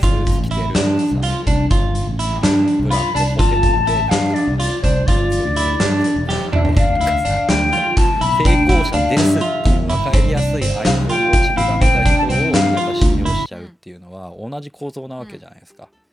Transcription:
<<
  \new Staff \with { instrumentName = "Flute" } { \time 7/8 \key g \mixolydian \tempo 4 = 125 r2. r8 | r2 r8 b''8 a''8 | a''4. f''8 d''8 d''8 c''8 | d''2. e''8 |
f''4. g''4 a''8 b''8 | g''4 f''8 e''4. r8 | r4. f''8 g''4 f''8 | g''8. a''16 g''8 f''4 r4 | }
  \new Staff \with { instrumentName = "Clean electric guitar" } { \time 7/8 \key g \mixolydian f'4 e'8 d'4 f'8 d'8 | f'4 e'8 d'4 f'8 d'8 | f'4 e'8 d'4 f'8 d'8 | f'4 e'8 d'4 g'8 d'8 |
d'8 e'8 d'4 f'4 e'8 | d'8 e'8 d'4 f'4 e'8 | c'8 d'8 c'4 f'4 e'8 | c'8 d'8 c'4 f'4 e'8 | }
  \new Staff \with { instrumentName = "Fingered electric bass" } { \clef bass \time 7/8 \key g \mixolydian g,,8. a,,8. g,8 r16 c,8 r16 c,8 | g,,8. a,,8. g,8 r16 c,8 r16 c,8 | g,,8. a,,8. g,8 r16 c,8 r16 c,8 | g,,8. d,8. g,8 r16 e,,8 r16 e,,8 |
g,,16 d,8. g,,16 r16 d,8 r4 b,,8 | b,,16 d,8 r16 d,16 r16 g,8 r8 e,8 g,,16 r16 | g,,16 c,8. g,,16 r16 c,8 r4 a,,8 | a,,16 c,8 r16 c,16 r16 g,8 r8 d,8 g,,16 r16 | }
  \new DrumStaff \with { instrumentName = "Drums" } \drummode { \time 7/8 <hh bd>8 <hh bd>8 hh8 <hh sn>8 hh8 hh8 <hh bd>8 | <hh bd>8 hh8 hh8 <hh sn>8 hh8 hh8 hh8 | <hh bd>8 <hh bd>8 hh8 <hh sn>8 hh8 hh8 <hh bd>8 | <hh bd>8 hh8 hh8 <hh sn>8 hh8 sn8 toml16 tomfh16 |
<hh bd>8 hh8 hh8 <hh sn>8 hh8 <hh bd>8 hh8 | <hh bd>8 <hh bd sn>8 hh8 <hh sn>8 hh8 <hh bd>8 hh8 | <hh bd>8 hh8 hh8 <hh sn>8 hh8 <hh bd>8 hh8 | <hh bd>8 <hh bd sn>8 hh8 <hh sn>8 hh8 <hh bd>8 hh8 | }
>>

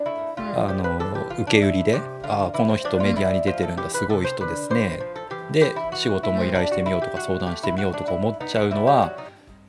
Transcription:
<<
  \new Staff \with { instrumentName = "Lute" } { \time 6/8 \key c \major \tempo 4. = 65 e'8 f'8 g'16 b'16 a'16 g'16 f'16 d'16 e'8 | g'8 f'8 e'16 c'16 d'16 f'16 e'8 f'16 a'16 | g'16 b'16 a'16 c''16 b'8 c''8. a'16 g'8 | \key b \phrygian g'16 e'16 fis'8 e'16 c'16 d'16 fis'16 e'16 g'16 fis'8 |
g'16 e'16 fis'16 d'16 e'8 dis'16 fis'16 e'16 g'16 fis'16 dis'16 | }
  \new Staff \with { instrumentName = "Lute" } { \clef bass \time 6/8 \key c \major a8 g8 f8 e4. | c8 d8 e8 f8 g8 f8 | e8 c8 d8 e8 f8 e8 | \key b \phrygian e4. g4. |
a4. b8 g8 fis8 | }
>>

